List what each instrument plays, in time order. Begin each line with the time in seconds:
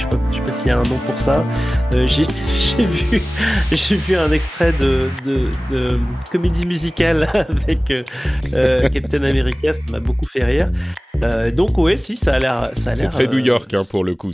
0.11 fm bass A#1, analog synth pad A#2 A3 D4, felt piano A3 C4 D4, kick, closed hi-hat
0.48 closed hi-hat
0.60 closed hi-hat
0.66 fm bass D2, kick
0.72 closed hi-hat
0.84 snare, closed hi-hat
0.96 closed hi-hat
1.08 closed hi-hat
1.20 fm bass A#1, closed hi-hat
1.38 fm bass A#2
1.56 fm bass A#1, closed hi-hat
1.74 kick
1.92 fm bass D2, kick, closed hi-hat
2.10 fm bass D2
2.28 fm bass A1, felt piano G3 C#4 F4, analog synth pad G3 C#4, steel-string acoustic guitar G4, snare, closed hi-hat
2.46 steel-string acoustic guitar C#4 A4, kick
2.64 fm bass C#2, open hi-hat
2.83 steel-string acoustic guitar A3 F4
3.00 fm bass D2, kick, closed hi-hat, downlifter
3.37 closed hi-hat
3.55 kick
3.73 finger snap, closed hi-hat
4.09 closed hi-hat
4.27 kick
4.45 closed hi-hat
4.63 fm bass F2, kick
4.81 fm bass F2, kick, closed hi-hat
5.17 finger snap, closed hi-hat
5.36 fm bass D2, kick
5.53 fm bass B1, closed hi-hat
5.90 fm bass C2, kick, closed hi-hat
6.26 closed hi-hat
6.44 fm bass G1, kick
6.62 finger snap, closed hi-hat
6.80 fm bass A#1
6.98 fm bass A#1, closed hi-hat
7.34 fm bass G1, closed hi-hat
7.52 fm bass G1, kick
7.70 kick, closed hi-hat
8.06 finger snap, closed hi-hat
8.25 fm bass D2, kick
8.42 fm bass C#2, closed hi-hat
8.79 fm bass D2, kick, closed hi-hat
9.15 closed hi-hat
9.33 kick
9.51 finger snap, closed hi-hat
9.88 closed hi-hat
10.05 kick
10.23 closed hi-hat
10.41 fm bass F2, kick
10.59 fm bass F2, kick, closed hi-hat
10.96 finger snap, closed hi-hat
11.14 fm bass D2, kick
11.32 fm bass A1, closed hi-hat
11.68 fm bass A#1, kick, closed hi-hat
12.04 closed hi-hat
12.16 closed hi-hat
12.22 fm bass F1, kick
12.28 closed hi-hat
12.40 finger snap, closed hi-hat
12.52 closed hi-hat
12.58 fm bass A1
12.64 closed hi-hat
12.77 fm bass A1, closed hi-hat
13.12 fm bass F2, closed hi-hat